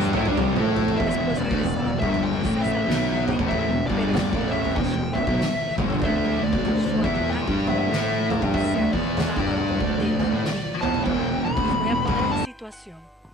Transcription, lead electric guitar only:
0.97 E5
1.38 D5
1.99 E5
2.23 G5
2.61 E5
3.48 E5
3.87 D5
4.51 E5
4.75 G5
5.14 E5
6.05 E5
6.44 D5
7.04 E5
7.30 G5
7.68 E5
8.54 E5
8.92 D5
9.55 D5
10.81 A5
11.04 G5
11.45 B5
12.06 B5
12.31 A5

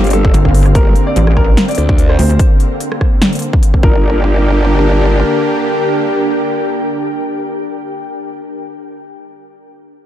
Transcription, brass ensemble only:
0.45 D4 G4 A#4
1.37 D4 G4 A#4
3.83 D4 G4 A#4

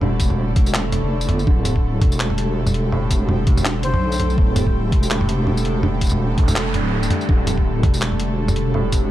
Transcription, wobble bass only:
Already playing: E1
0.56 E1
1.03 F1
1.29 G1
1.47 D1
2.02 E1
3.47 E1
3.83 F1
3.94 B1
4.38 D1
4.92 E1
6.38 E1
6.74 D1
7.29 D1
7.84 E1

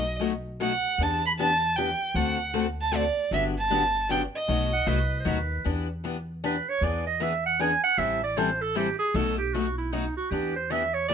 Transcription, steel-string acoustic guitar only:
0.20 B2 F#3 A3 D#4 F#4
0.60 B2 F#3 A3 D#4 F#4
1.00 E3 B3 D4 G4
1.39 E3 B3 D4 G4
1.77 E3 B3 D4 G4
2.15 D3 A3 C4 F#4 A4
2.54 D3 A3 C4 F#4 A4
2.92 D3 A3 C4 F#4 A4
3.32 D3 F#3 B3 D4 G4
3.70 D3 F#3 B3 D4 G4
4.09 D3 F#3 B3 D4 G4
4.48 B2 F#3 A3 D#4 F#4
4.86 B2 F#3 A3 D#4 F#4
5.25 B2 F#3 A3 D#4 F#4
5.64 E3 B3 D4 G4
6.04 E3 B3 D4 G4
6.44 E3 B3 D4 G4
6.82 E3 B3 D4 G#4
7.20 E3 B3 D4 G#4
7.59 E3 B3 D4 G#4
7.98 E3 G3 C4 E4 A4
8.37 E3 G3 C4 E4 A4
8.75 E3 G3 C4 E4 A4
9.15 B2 F#3 A3 D#4 F#4
9.54 B2 F#3 A3 D#4 F#4
9.93 B2 F#3 A3 D#4 F#4
10.31 E3 B3 D4 G4
10.70 E3 B3 D4 G4
11.09 E3 B3 D4

